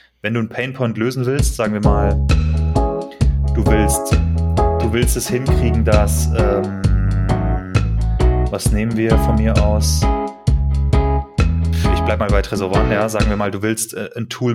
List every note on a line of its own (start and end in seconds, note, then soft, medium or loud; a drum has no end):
1.39 kick medium
1.39 closed hi-hat medium
1.39 low conga medium
1.64 closed hi-hat medium
1.64 high conga medium
1.83 2.25 C#2 loud
1.83 2.07 E3 medium
1.83 2.07 G#3 medium
1.83 2.08 C#4 medium
1.83 2.07 C#4 medium
1.83 2.08 E4 medium
1.83 2.08 G#4 loud
1.83 2.07 G#4 medium
1.83 kick medium
1.83 closed hi-hat medium
1.83 low conga medium
2.11 closed hi-hat soft
2.29 2.70 D#2 medium
2.29 kick loud
2.29 cross-stick loud
2.29 closed hi-hat medium
2.57 closed hi-hat medium
2.75 2.98 E3 medium
2.75 2.98 G#3 medium
2.75 2.99 C#4 medium
2.75 2.98 C#4 medium
2.75 2.99 E4 medium
2.75 2.99 G#4 medium
2.75 2.98 G#4 medium
2.75 kick medium
2.75 closed hi-hat medium
3.01 closed hi-hat soft
3.21 3.61 C#2 medium
3.21 kick loud
3.21 closed hi-hat medium
3.21 low conga medium
3.48 closed hi-hat soft
3.66 3.90 C#2 medium
3.66 3.88 E3 medium
3.66 3.88 G#3 medium
3.66 3.89 C#4 medium
3.66 3.90 E4 medium
3.66 3.90 G#4 medium
3.66 3.89 G#4 medium
3.66 kick medium
3.66 closed hi-hat medium
3.66 low conga medium
3.93 4.09 C#4 medium
3.93 4.10 E4 medium
3.93 4.10 G#4 medium
4.11 4.92 E2 medium
4.11 kick loud
4.11 cross-stick loud
4.11 closed hi-hat medium
4.11 high conga soft
4.38 closed hi-hat medium
4.57 4.79 E3 medium
4.57 4.80 G#3 medium
4.57 4.80 C#4 medium
4.57 4.81 E4 medium
4.57 4.81 G#4 loud
4.57 4.80 G#4 medium
4.57 kick medium
4.57 closed hi-hat medium
4.83 closed hi-hat soft
5.02 kick loud
5.02 closed hi-hat medium
5.02 low conga medium
5.28 closed hi-hat soft
5.28 high conga medium
5.46 5.88 D#2 medium
5.46 5.70 F#3 medium
5.46 5.70 A3 medium
5.46 5.70 D#4 medium
5.46 5.70 F#4 medium
5.46 kick medium
5.46 closed hi-hat medium
5.46 low conga medium
5.74 closed hi-hat soft
5.92 6.33 D#2 medium
5.92 kick loud
5.92 cross-stick loud
5.92 closed hi-hat medium
6.20 closed hi-hat soft
6.39 6.61 F#3 medium
6.39 6.61 A3 medium
6.39 6.61 D#4 medium
6.39 6.61 F#4 medium
6.39 kick medium
6.39 closed hi-hat medium
6.64 closed hi-hat soft
6.84 7.24 G#1 medium
6.84 kick loud
6.84 closed hi-hat medium
6.84 low conga medium
7.11 closed hi-hat soft
7.29 7.53 A1 medium
7.29 7.51 F#3 medium
7.29 7.52 A3 medium
7.29 7.52 D#4 medium
7.29 7.52 F#4 medium
7.29 kick medium
7.29 closed hi-hat medium
7.29 low conga medium
7.75 8.15 A1 medium
7.75 kick loud
7.75 cross-stick loud
7.75 closed hi-hat medium
7.75 high conga soft
8.01 closed hi-hat medium
8.20 8.44 B1 medium
8.20 8.42 F#3 medium
8.20 8.42 A3 medium
8.20 8.43 D#4 medium
8.20 8.43 F#4 medium
8.20 kick medium
8.20 closed hi-hat medium
8.46 closed hi-hat soft
8.65 kick loud
8.65 closed hi-hat medium
8.65 low conga medium
8.91 closed hi-hat soft
8.91 high conga medium
9.10 9.52 C#2 medium
9.10 9.33 G#3 medium
9.10 9.33 C#4 medium
9.10 9.33 E4 loud
9.10 9.34 G#4 medium
9.10 kick medium
9.10 closed hi-hat medium
9.10 low conga medium
9.37 closed hi-hat soft
9.56 9.97 D#2 medium
9.56 kick loud
9.56 cross-stick loud
9.56 closed hi-hat medium
9.84 closed hi-hat soft
10.02 10.24 G#3 medium
10.02 10.24 C#4 medium
10.02 10.24 E4 medium
10.02 10.25 G#4 medium
10.02 kick medium
10.02 closed hi-hat medium
10.28 closed hi-hat soft
10.47 10.88 C#2 loud
10.47 kick loud
10.47 closed hi-hat medium
10.47 low conga medium
10.75 closed hi-hat soft
10.93 11.17 C#2 medium
10.93 11.15 G#3 medium
10.93 11.15 C#4 medium
10.93 11.15 E4 medium
10.93 11.16 G#4 medium
10.93 kick medium
10.93 closed hi-hat medium
10.93 low conga medium
11.38 12.19 E2 medium
11.38 kick loud
11.38 cross-stick loud
11.38 closed hi-hat medium
11.38 high conga soft
11.65 closed hi-hat medium
11.84 12.06 G#3 medium
11.84 12.06 C#4 medium
11.84 12.07 E4 medium
11.84 12.07 G#4 medium
11.84 kick medium
11.84 closed hi-hat medium
12.10 closed hi-hat soft
12.29 kick loud
12.29 closed hi-hat medium
12.29 low conga medium
12.55 closed hi-hat medium
12.55 high conga medium
12.73 12.97 F#3 medium
12.73 12.97 A3 medium
12.73 12.98 D#4 medium
12.73 12.99 F#4 medium
12.73 12.98 F#4 loud
12.73 12.99 A4 loud
12.73 kick medium
12.73 closed hi-hat medium
12.73 low conga medium
13.01 closed hi-hat soft
13.20 kick loud
13.20 cross-stick loud
13.20 closed hi-hat medium
13.20 high conga soft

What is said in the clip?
wenn du einen Painpoint lösen willst, sagen wir mal, du willst, du willst es hinkriegen, dass, ähm, was nehmen wir von mir aus? ich bleib mal bei Trezor One, ja, sagen wir mal, du willst äh, ein Tool